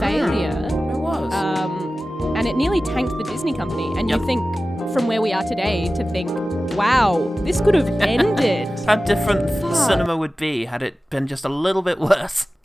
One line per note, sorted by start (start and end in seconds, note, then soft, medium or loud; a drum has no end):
0.00 0.26 F3 medium
0.00 0.66 G#3 medium
0.00 0.66 A#3 medium
0.00 0.27 D#4 medium
0.00 7.51 D#4 medium
0.00 0.27 G4 medium
0.00 0.28 G#4 medium
0.00 0.30 A#4 loud
0.00 0.23 C5 medium
0.00 0.66 G5 medium
0.07 kick medium
0.07 maracas soft
0.26 0.62 D2 medium
0.26 0.55 C3 medium
0.26 0.67 F3 medium
0.26 0.55 A#3 medium
0.26 0.67 D#4 medium
0.26 0.55 D#4 medium
0.26 0.68 G4 medium
0.26 0.68 G#4 medium
0.26 0.69 A#4 medium
0.26 closed hi-hat medium
0.26 maracas soft
0.51 kick medium
0.51 maracas medium
0.69 1.39 D#2 loud
0.69 1.31 D#3 medium
0.69 3.67 G3 medium
0.69 3.67 C4 medium
0.69 1.31 D#4 medium
0.69 3.66 F4 medium
0.69 1.31 F4 medium
0.69 0.77 F#4 medium
0.69 1.32 C5 medium
0.69 1.18 G5 medium
0.69 kick loud
0.69 closed hi-hat medium
0.69 maracas medium
0.78 1.35 G4 medium
0.94 maracas soft
1.14 2.02 A#5 loud
1.14 closed hi-hat medium
1.14 maracas soft
1.33 2.14 D#3 medium
1.33 2.15 D#4 medium
1.33 2.15 F4 medium
1.33 2.16 G4 medium
1.33 2.16 A#4 medium
1.33 maracas soft
1.56 finger snap medium
1.56 snare loud
1.56 closed hi-hat medium
1.56 maracas medium
1.80 maracas soft
1.98 2.09 D#2 soft
1.98 2.87 C6 loud
1.98 closed hi-hat medium
1.98 maracas soft
2.19 2.37 D#2 medium
2.19 2.79 D#3 medium
2.19 2.80 D#4 medium
2.19 2.80 F4 medium
2.19 2.28 F#4 medium
2.19 kick medium
2.19 snare soft
2.19 maracas soft
2.24 2.81 D#5 medium
2.29 2.84 G4 medium
2.41 2.51 A#1 soft
2.41 kick loud
2.41 closed hi-hat medium
2.41 maracas medium
2.63 2.99 A#1 medium
2.63 kick medium
2.63 maracas soft
2.83 3.69 D#3 medium
2.83 3.68 D#4 medium
2.83 3.70 F4 medium
2.83 2.92 F#4 soft
2.83 3.30 D6 loud
2.83 closed hi-hat medium
2.83 maracas medium
2.87 3.71 D#5 medium
2.92 3.69 G4 medium
3.06 kick medium
3.06 maracas soft
3.25 4.07 C6 loud
3.25 finger snap medium
3.25 snare medium
3.25 closed hi-hat medium
3.25 maracas medium
3.30 3.38 G1 medium
3.50 3.74 G1 loud
3.50 maracas soft
3.68 4.74 F2 loud
3.68 4.71 F3 medium
3.68 10.06 G#3 medium
3.68 7.52 A#3 medium
3.68 4.71 D#4 medium
3.68 4.71 G4 medium
3.68 4.72 G#4 medium
3.68 4.73 A#4 medium
3.68 10.06 G5 medium
3.68 open hi-hat medium
3.68 maracas soft
3.94 kick medium
3.94 maracas soft
4.07 4.15 A5 medium
4.11 4.58 A#5 loud
4.11 kick loud
4.11 closed hi-hat medium
4.11 maracas medium
4.36 maracas soft
4.56 4.82 G5 medium
4.56 closed hi-hat medium
4.56 maracas soft
4.77 5.58 F3 medium
4.77 5.58 D#4 medium
4.77 5.59 G4 medium
4.77 5.59 G#4 medium
4.77 5.60 C5 medium
4.77 7.13 F5 loud
4.77 maracas soft
4.99 finger snap medium
4.99 snare loud
4.99 closed hi-hat medium
4.99 maracas medium
5.23 maracas soft
5.41 5.52 D#2 soft
5.41 closed hi-hat medium
5.41 maracas soft
5.63 5.81 D#2 medium
5.63 6.23 F3 medium
5.63 6.23 D#4 medium
5.63 6.24 G4 medium
5.63 6.24 G#4 medium
5.63 6.24 A#4 medium
5.63 snare soft
5.63 maracas soft
5.83 6.19 D#2 loud
5.83 kick medium
5.83 closed hi-hat medium
5.83 maracas medium
6.08 maracas soft
6.26 7.07 F3 medium
6.26 7.08 D#4 medium
6.26 7.08 G4 medium
6.26 7.08 G#4 medium
6.26 6.35 A#4 medium
6.26 closed hi-hat medium
6.26 maracas medium
6.36 7.12 C5 loud
6.50 6.67 F2 loud
6.50 maracas soft
6.68 6.80 D2 medium
6.68 finger snap medium
6.68 snare loud
6.68 closed hi-hat medium
6.68 maracas medium
6.93 7.09 D2 medium
6.93 kick medium
6.93 maracas soft
7.11 7.52 F3 medium
7.11 7.53 D#4 medium
7.11 7.53 G4 medium
7.11 7.54 G#4 medium
7.11 open hi-hat soft
7.11 maracas soft
7.15 7.54 C5 medium
7.37 7.53 A1 medium
7.37 kick medium
7.37 maracas medium
7.52 8.16 A#2 medium
7.52 10.06 D3 medium
7.52 8.17 F3 medium
7.52 10.06 C4 medium
7.52 7.60 C#5 medium
7.52 kick loud
7.52 closed hi-hat medium
7.52 maracas medium
7.56 8.25 A#1 loud
7.56 8.17 D4 medium
7.56 8.18 G4 medium
7.56 8.18 G#4 medium
7.56 7.64 A#4 medium
7.56 8.02 D5 loud
7.65 8.22 C5 medium
7.80 maracas medium
7.99 8.88 G5 loud
7.99 closed hi-hat medium
7.99 maracas soft
8.20 9.01 A#2 medium
8.20 9.01 F3 medium
8.20 9.02 D4 medium
8.20 9.02 G4 medium
8.20 9.02 G#4 medium
8.20 maracas soft
8.25 8.29 C5 medium
8.31 9.06 D5 medium
8.41 finger snap medium
8.41 snare loud
8.41 closed hi-hat medium
8.41 maracas medium
8.65 maracas soft
8.84 8.94 A#1 soft
8.84 9.29 F5 loud
8.84 closed hi-hat medium
8.84 maracas soft
9.05 9.22 A#1 medium
9.05 9.65 A#2 medium
9.05 9.66 F3 medium
9.05 9.66 D4 medium
9.05 9.66 G4 medium
9.05 9.67 G#4 medium
9.05 kick medium
9.05 snare soft
9.05 maracas soft
9.10 9.67 D5 medium
9.26 9.61 C2 loud
9.26 9.70 D5 loud
9.26 kick medium
9.26 closed hi-hat medium
9.26 maracas medium
9.49 kick medium
9.49 maracas soft
9.68 10.06 A#2 medium
9.68 10.06 F3 medium
9.68 10.06 D4 medium
9.68 10.06 G4 medium
9.68 10.06 G#4 medium
9.68 10.06 E5 loud
9.68 closed hi-hat medium
9.68 maracas medium
9.72 10.06 C5 medium
9.92 10.06 G#1 loud
9.92 kick medium
9.92 maracas soft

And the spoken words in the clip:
failure, It was. um, and it nearly tanked the Disney company. And you think from where we are today to think, wow, this could have ended. How different Fuck. cinema would be had it been just a little bit worse.